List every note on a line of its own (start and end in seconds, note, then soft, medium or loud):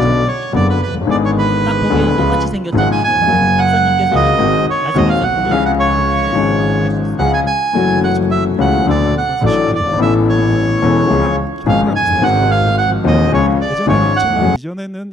0.00 0.20 B1 medium
0.00 0.20 B2 medium
0.00 0.20 D3 soft
0.00 0.20 F#3 soft
0.00 0.20 B3 soft
0.00 0.21 F#4 medium
0.00 0.27 D5 medium
0.28 0.52 C#5 medium
0.53 0.76 F#1 medium
0.53 0.76 F#2 medium
0.53 0.76 D3 medium
0.53 0.76 F#3 soft
0.53 0.76 B3 soft
0.53 0.76 F#4 medium
0.53 0.67 D5 medium
0.70 0.81 B4 medium
0.81 1.08 F#1 soft
0.81 0.95 B4 medium
0.88 0.94 F1 soft
0.94 1.01 F#1 soft
1.01 1.08 G1 medium
1.05 1.86 G#1 medium
1.05 1.87 G#1 medium
1.05 1.86 G#2 medium
1.05 1.85 D3 medium
1.05 1.86 G#3 soft
1.05 1.87 B3 medium
1.09 1.88 G#4 medium
1.09 1.16 D5 medium
1.25 1.31 C#5 medium
1.38 2.44 B4 medium
1.90 2.14 D1 medium
1.90 2.14 D2 medium
1.90 2.14 D3 medium
1.90 2.13 G#3 soft
1.90 2.14 B3 soft
1.90 2.14 G#4 medium
2.18 2.42 C#2 medium
2.18 2.42 C#3 medium
2.18 2.42 F3 soft
2.18 2.42 G#3 soft
2.18 2.42 F4 medium
2.73 2.96 G#1 medium
2.73 2.97 G#1 medium
2.73 2.97 G#2 medium
2.73 2.97 C#3 medium
2.73 2.97 F3 medium
2.73 2.97 G#3 medium
2.73 2.97 F4 medium
2.78 2.89 F#5 medium
2.92 3.02 G#5 medium
3.04 3.15 D#2 soft
3.04 3.60 G#5 medium
3.15 3.22 E2 soft
3.21 3.29 F2 medium
3.26 4.08 F#1 medium
3.26 4.08 F#2 medium
3.26 4.07 C#3 medium
3.26 4.08 F#3 medium
3.26 4.08 A#3 medium
3.26 4.09 F#4 medium
3.59 4.15 F#5 medium
4.11 4.35 C#2 medium
4.11 4.35 C#3 medium
4.11 4.35 F#3 medium
4.11 4.35 A#3 medium
4.11 4.35 F#4 medium
4.16 4.66 D#5 medium
4.38 4.62 G#1 medium
4.38 4.63 G#1 medium
4.38 4.63 G#2 medium
4.38 4.62 D#3 medium
4.38 4.62 G#3 medium
4.38 4.62 C4 medium
4.38 4.63 F#4 medium
4.70 4.98 C#5 medium
4.95 5.19 D#1 medium
4.95 5.19 D#2 medium
4.95 5.19 D#3 medium
4.95 5.19 G#3 medium
4.95 5.19 C4 medium
4.95 5.19 F#4 medium
4.95 5.09 D#5 medium
5.09 5.24 F5 medium
5.23 5.50 B1 soft
5.23 5.52 F#5 medium
5.30 5.37 A#1 soft
5.37 5.44 B1 soft
5.45 5.51 C2 medium
5.49 6.30 C#2 medium
5.49 6.31 C#2 medium
5.49 6.31 C#3 medium
5.49 6.30 F3 medium
5.49 6.30 G#3 medium
5.49 6.31 C#4 soft
5.49 5.64 F5 medium
5.53 6.32 G#4 medium
5.65 5.72 F#5 medium
5.80 6.87 C#5 medium
6.33 7.15 G#1 medium
6.33 7.15 G#2 medium
6.33 7.14 F3 medium
6.33 7.14 G#3 soft
6.33 7.15 C#4 soft
6.33 7.16 G#4 medium
7.18 7.42 C#2 medium
7.18 7.43 C#2 medium
7.18 7.43 C#3 medium
7.18 7.43 F3 soft
7.18 7.43 G#3 soft
7.18 7.43 C#4 soft
7.18 7.43 G#4 medium
7.18 7.32 F#5 medium
7.34 7.40 G#5 medium
7.47 7.99 G#5 medium
7.73 8.55 F#1 medium
7.73 8.55 F#2 medium
7.73 8.54 E3 medium
7.73 8.55 F#3 medium
7.73 8.55 A3 soft
7.73 8.56 C#4 soft
7.73 8.56 F#4 medium
8.04 8.16 F#5 medium
8.31 8.44 E5 medium
8.58 8.82 C#2 medium
8.58 8.83 C#3 medium
8.58 8.83 E3 medium
8.58 8.83 A3 soft
8.58 8.83 C#4 soft
8.58 8.83 F#4 medium
8.58 8.86 F#5 medium
8.86 9.10 D2 medium
8.86 9.11 D2 medium
8.86 9.11 D3 medium
8.86 9.10 F#3 medium
8.86 9.11 A3 soft
8.86 9.11 D4 soft
8.86 9.11 A4 medium
8.90 9.15 D5 medium
9.18 9.43 F#5 medium
9.41 9.66 A1 medium
9.41 9.67 A1 medium
9.41 9.67 A2 medium
9.41 9.67 F#3 medium
9.41 9.67 A3 soft
9.41 9.67 D4 soft
9.41 9.67 A4 medium
9.46 9.71 D5 medium
9.70 9.96 G1 soft
9.75 9.86 F#1 soft
9.75 9.99 D5 medium
9.86 9.93 G1 soft
9.93 10.00 G#1 medium
9.97 10.78 A1 medium
9.97 10.79 A1 medium
9.97 10.79 A2 medium
9.97 10.78 E3 medium
9.97 10.78 B3 soft
9.97 10.79 C#4 soft
10.01 10.80 A4 medium
10.01 10.14 E5 medium
10.29 11.36 C#5 medium
10.81 11.06 E1 medium
10.81 11.06 E2 medium
10.81 11.06 E3 medium
10.81 11.06 B3 medium
10.81 11.06 C#4 medium
10.81 11.06 A4 medium
11.09 11.33 C#2 medium
11.09 11.34 C#2 medium
11.09 11.34 C#3 medium
11.09 11.34 F3 medium
11.09 11.34 G#3 soft
11.09 11.34 C#4 soft
11.09 11.34 G#4 medium
11.66 11.90 G#1 medium
11.66 11.90 G#2 medium
11.66 11.90 F3 medium
11.66 11.90 G#3 soft
11.66 11.90 C#4 soft
11.66 11.90 G#4 medium
11.66 11.81 F5 medium
11.94 12.21 F#1 soft
11.94 12.23 G#5 medium
12.02 12.08 F1 soft
12.10 12.16 F#1 soft
12.15 12.22 G1 medium
12.20 13.00 G#1 medium
12.20 13.01 G#1 medium
12.20 13.00 G#2 medium
12.20 12.99 D#3 medium
12.20 13.00 G#3 medium
12.20 13.01 C4 soft
12.20 13.01 F#4 medium
12.20 12.51 F#5 medium
12.51 12.76 F5 medium
12.78 12.90 F#5 medium
13.04 13.27 D#1 medium
13.04 13.27 D#2 medium
13.04 13.28 D#2 medium
13.04 13.27 D#3 medium
13.04 13.27 G#3 soft
13.04 13.28 C4 medium
13.04 13.28 F#4 medium
13.04 13.32 D#5 medium
13.32 13.55 C#2 medium
13.32 13.55 C#3 medium
13.32 13.55 F3 medium
13.32 13.55 G#3 soft
13.32 13.55 C#4 medium
13.32 13.55 G#4 medium
13.32 13.46 C#5 medium
13.61 13.86 D5 medium
13.87 14.10 G#1 medium
13.87 14.11 G#1 medium
13.87 14.10 G#2 medium
13.87 14.10 F3 medium
13.87 14.10 G#3 medium
13.87 14.11 C#4 medium
13.87 14.10 G#4 medium
13.87 14.17 C#5 medium
14.16 14.56 F#5 medium
14.22 14.29 D#2 soft
14.29 14.36 E2 soft
14.36 14.43 F2 medium
14.40 14.56 F#1 medium
14.40 14.56 F#2 medium
14.40 14.56 F#3 medium
14.40 14.56 A3 medium
14.40 14.56 C#4 medium
14.45 14.56 G#4 medium